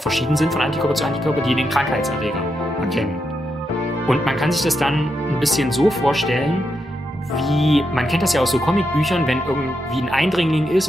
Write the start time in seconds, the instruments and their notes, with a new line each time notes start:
0.05 fingered electric bass F1, string section C4 E4 A4, grand piano E4 F4 G4 A4, tonewheel organ A4 E5 G5 E6
0.33 string section E4 A4 C5
0.51 fingered electric bass G1, grand piano E4 F4 G4 A4
0.77 grand piano E4 F4 G4 C5, string section C5
0.96 fingered electric bass A1, grand piano A2 A#3 E4 G4 A4, string section E4 G4 C#5, tonewheel organ C#5 A5
1.01 grand piano C#4
1.22 string section E4 G4 C#5
1.41 fingered electric bass G1
1.68 string section D5
1.87 fingered electric bass D2, grand piano D3 C4 E4 F4 G4, string section E4 F4 C5, tonewheel organ C5 G5 E6
2.33 fingered electric bass E2, grand piano C4 E4 F4 A4, string section C4 F4 A4
2.59 grand piano C4 E4 F4 G4
2.78 fingered electric bass F2, grand piano C4 D#4 F4 A4, tonewheel organ A5 D#6
3.24 fingered electric bass D#2
3.69 fingered electric bass A#1, grand piano A#2 A#3 D4 F4 A4, tonewheel organ A#3 D6, string section D4 F4 A4
3.95 string section F4 A4 C5
4.14 fingered electric bass A1, grand piano A#3 D4 F4 A#4
4.40 grand piano A#3 D4 F4 A4, string section C5
4.60 fingered electric bass C2, string section D4 F4 A#4
5.05 fingered electric bass D2, string section D4 F4 A4
5.31 fingered electric bass A#1
5.50 fingered electric bass C2, grand piano C3 A#3 C4 F4 G4, string section A#3 G4, tonewheel organ G5 C6
5.95 fingered electric bass A#1, grand piano A#3 C4 F4 A#4
6.22 grand piano A#3 C4 F4 A4
6.41 fingered electric bass A1
6.87 fingered electric bass G1
7.13 fingered electric bass G1
7.30 fingered electric bass F1, grand piano F2 A3 F4 E5, tonewheel organ A3 F4 G4 E5, string section F4
7.34 grand piano G4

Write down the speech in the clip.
verschieden sind von Antikörper zu Antikörper, die den Krankheitserreger Mhm. erkennen. Und man kann sich das dann ein bisschen so vorstellen, wie, man kennt das ja aus so Comicbüchern, wenn irgendwie ein Eindringling ist